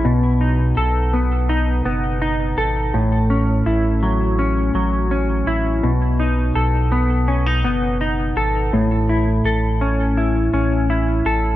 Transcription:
X:1
M:4/4
L:1/16
Q:1/4=83
K:Bmix
V:1 name="Clean electric guitar"
B,,2 D2 A2 B,2 D2 B,2 D2 A2 | A,,2 C2 E2 F,2 C2 F,2 C2 E2 | B,,2 D2 A2 B,2 C D B,2 D2 A2 | A,,2 E2 A2 C2 E2 C2 E2 A2 |]
V:2 name="Sub bass" clef=bass
B,,,4 B,,,6 F,,,4 G,,,2 | A,,,4 A,,,6 A,,,4 A,,,2 | B,,,4 B,,,6 F,,,4 G,,,2 | A,,,4 A,,,6 A,,,4 A,,,2 |]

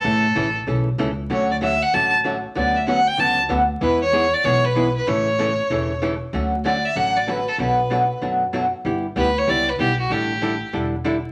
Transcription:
X:1
M:4/4
L:1/8
Q:"Swing" 1/4=191
K:D
V:1 name="Fiddle"
A3 z4 z | c d e f a z3 | d e f g a z3 | B c2 d c B2 B |
c6 z2 | z2 d e f d B A | B4 z4 | z2 B c d B G F |
G4 z4 |]
V:2 name="Hollow-body jazz guitar"
[C,E,A,CA] z [C,E,A,CA] z [C,E,A,CA] z [C,E,A,CA] z | [D,F,A,CF] z [D,F,A,CF] z [D,F,A,CF] z [D,F,A,CF] z | [D,F,B,CF] z [D,F,B,CF] z [D,F,B,CF] z [D,F,B,CF] z | [E,^G,B,E^G] z [E,G,B,EG] z [E,G,B,EG] z [E,G,B,EG] z |
[C,E,A,CA] z [C,E,A,CA] z [C,E,A,CA] z [C,E,A,CA] z | [D,F,A,CF] z [D,F,A,CF] z [D,F,A,CF] z [D,F,A,CF] z | [B,,F,A,DF] z [B,,F,A,DF] z [B,,F,A,DF] z [B,,F,A,DF] z | [G,B,EG] z [G,B,EG] z [G,B,EG] z [G,B,EG] z |
[D,G,DEA] z [D,G,DEA] z [D,G,DEA] z [D,G,DEA] z |]
V:3 name="Upright bass" clef=bass
A,,2 A,,,2 B,,,2 C,,2 | D,,4 A,,,4 | D,,4 C,,2 D,,2 | E,,4 B,,,4 |
A,,,4 E,,,4 | D,,4 A,,,4 | B,,,4 F,,4 | G,,,2 D,,2 C,,2 B,,,2 |
A,,,4 E,,,4 |]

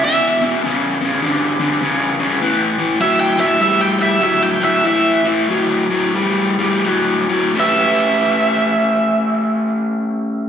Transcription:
X:1
M:4/4
L:1/8
Q:"Swing" 1/4=95
K:Amix
V:1 name="Lead electric guitar"
e z6 z | z2 (3e g e (3e g e (3e g e | e z6 z | e8 |]
V:2 name="Overdriven electric guitar" clef=bass
[E,,B,,] [E,,B,,] [E,,C,] [E,,C,] [E,,D,] [E,,D,] [E,,C,] [E,,C,] | [A,,E,] [A,,E,] [A,,F,] [A,,F,] [A,,G,] [A,,G,] [A,,F,] [A,,F,] | [A,,E,] [A,,E,] [A,,F,] [A,,F,] [A,,G,] [A,,G,] [A,,F,] [A,,F,] | [A,CGB]8 |]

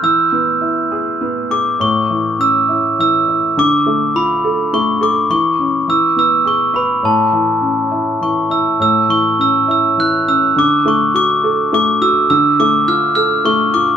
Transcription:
X:1
M:3/4
L:1/8
Q:1/4=103
K:A
V:1 name="Glockenspiel"
e'2 z3 d' | c'2 e'2 e'2 | d'2 b2 c' d' | c'2 e' e' c' b |
a4 c' e' | e' c' e' e' f' e' | d' c' d'2 d' e' | e' d' =f' f' c' d' |]
V:2 name="Felt piano"
E, B, E G B, G | A,, E, C E E, E | D, A, =F A A, A | E, C E, B, G B |
A,, E, C E E, E | A,, E, C E E, C | D, A, F A A, F | D, A, =F A A, F |]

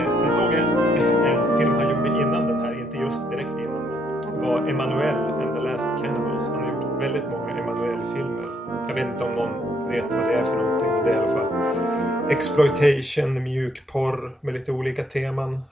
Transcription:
X:1
M:3/4
L:1/16
Q:1/4=126
K:Eb
V:1 name="Cornet"
A2 B4 c2 B3 d | d4 e6 z2 | B8 e4- | e4 c4 c4 |
B8 e4 | d8- d2 z2 | [K:Bb] d2 d2 d2 d2 d2 d2 | =e2 e2 e2 e2 e2 e2 |
f2 f2 d2 d2 e2 e2 |]
V:2 name="Trumpet"
A2 B4 c2 B3 d | d4 e6 z2 | G4 E8 | E4 F4 F4 |
F4 G4 A4 | B4 d2 B4 e2 | [K:Bb] B2 B2 B2 B2 B2 B2 | B2 B2 B2 B2 B2 B2 |
A2 A2 B2 B2 A2 A2 |]
V:3 name="French horn"
D4 E4 D4 | B,4 B,6 z2 | G4 B4 G4 | E4 F4 G4 |
F4 G4 A4 | F8- F2 z2 | [K:Bb] z4 B4 G4 | A8 G4 |
A4 B4 A4 |]
V:4 name="Trombone"
F,4 G,4 A,4 | G,4 G,6 z2 | B,2 G,4 C2 B,3 A, | G,3 F, =A,6 z2 |
D2 B,4 E2 D3 C | D8 z4 | [K:Bb] B,2 G,4 C2 B,3 A, | =E2 C4 F2 E3 D |
C2 B,4 E2 D3 C |]
V:5 name="Tuba" clef=bass
B,,,12 | E,,8- E,,2 z2 | E,,12- | E,,12 |
D,,8 C,,4 | B,,,8- B,,,2 z2 | [K:Bb] G,,,2 G,,,2 G,,,2 G,,,2 G,,,2 G,,,2 | C,,2 C,,2 C,,2 C,,2 C,,2 C,,2 |
F,,2 F,,2 F,,2 F,,2 F,,2 F,,2 |]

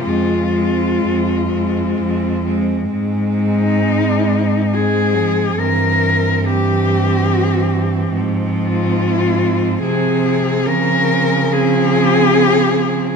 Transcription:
X:1
M:3/4
L:1/8
Q:1/4=70
K:Fm
V:1 name="Cello"
F4- F z | z E3 A2 | B2 G4 | z F3 A2 |
B2 A4 |]
V:2 name="Cello"
C C2 C2 C | C4 C2 | C2 C4 | C4 C2 |
C2 C4 |]
V:3 name="Cello" clef=bass
A, A,2 A,2 A, | A,4 A, F, | =E,2 E,4 | F,4 F,2 |
F,2 F,4 |]
V:4 name="Cello" clef=bass
F,,2 F,,2 F,,2 | A,,6 | G,,6 | A,,4 C,2 |
D,6 |]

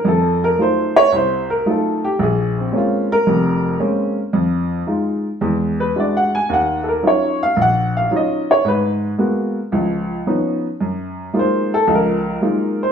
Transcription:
X:1
M:4/4
L:1/8
Q:"Swing" 1/4=112
K:Fphr
V:1 name="Upright piano"
=A B c d c B A =G | A C F B3 z2 | z4 z =B (3=d ^f ^g | g [=AB] d f g f e d |
_c z6 z | z2 c =A B3 c |]
V:2 name="Upright piano"
F,,2 [G,=A,EF] z C,,2 [G,A,EF] z | B,,,2 [A,B,CD] z [F,,,F,,]2 [A,B,CD] z | F,,2 [A,EF] z [=E,,^G,]2 [G,=D=E^F] z | E,,2 [G,DEF] z B,,,2 [G,DEF] z |
A,,2 [A,B,_CG] z [D,,F,]2 [F,CDE] z | G,,2 [G,A,B,EF] z [D,,F,]2 [G,A,B,EF] z |]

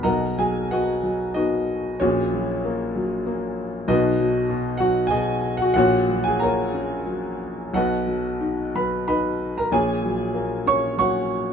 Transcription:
X:1
M:3/4
L:1/16
Q:1/4=93
K:B
V:1 name="Grand piano"
[Adfa]2 [Gg]2 [Fdf]4 [DFd]4 | [CFGc]8 z4 | [DFBd]6 [Ff]2 [Gdg]3 [Ff] | [Fcf]3 [Gg] [Aca]6 z2 |
[FBdf]6 [Bb]2 [Bdb]3 [Aa] | [Gcg]6 [cc']2 [cfc']4 |]
V:2 name="Grand piano" clef=bass
[B,,,B,,]2 F,2 B,2 F,2 B,4 | [A,,,A,,]2 F,2 A,2 F,2 A,4 | [B,,,B,,]2 F,2 B,,2 F,2 B,,4 | [A,,,A,,]2 F,2 A,2 C2 F,4 |
[B,,,B,,]2 F,2 D2 F,2 D4 | [A,,,A,,]2 F,2 A,2 C2 F,4 |]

